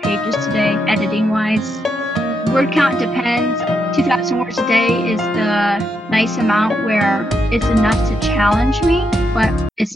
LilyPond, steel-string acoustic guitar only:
\new Staff \with { instrumentName = "Steel-string acoustic guitar" } { \time 4/4 \key aes \major \tempo 4 = 99 f'16 r8 ees'8 r16 des'16 r8. c'8 r8 bes16 r16 | g'16 r8 f'8 r16 ees'16 r8. f'8. r8. | f'16 r8 ees'8 r16 f'16 r8. ees'8 r8 c'16 r16 | aes'16 r8 f'8 r16 ees'16 r8. f'8. r8. | }